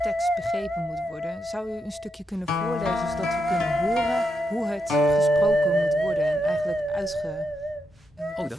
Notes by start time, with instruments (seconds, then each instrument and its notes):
Already playing: shakuhachi E5
0.15 shakuhachi F5
0.39 shakuhachi E5
0.78 shakuhachi F5
1.01 shakuhachi E5
2.48 koto E3
2.52 shakuhachi E5
2.86 koto A#3
3.23 koto E4
3.38 shakuhachi F5
3.56 shakuhachi E5
3.60 koto F4
3.85 shakuhachi F5
3.96 koto A#4
4.03 shakuhachi E5
4.90 koto D3, shakuhachi D5
5.93 shakuhachi D#5
6.21 shakuhachi D5
6.51 shakuhachi D#5
6.78 shakuhachi D5
8.19 shakuhachi E5